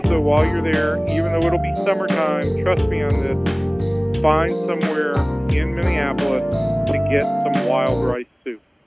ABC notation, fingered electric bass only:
X:1
M:4/4
L:1/16
Q:"Swing 16ths" 1/4=88
K:Gm
V:1 name="Fingered electric bass" clef=bass
G,,,3 F,,,3 G,,,2 D,,2 z4 ^F,,,2 | G,,,3 F,,,3 G,,,2 D,,2 z4 C,,2- | C,,3 B,,,3 A,,,2 G,,,2 z4 B,,,2 |]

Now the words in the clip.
Also, while you're there, even though it'll be summertime, trust me on this, find somewhere in Minneapolis to get some wild rice soup.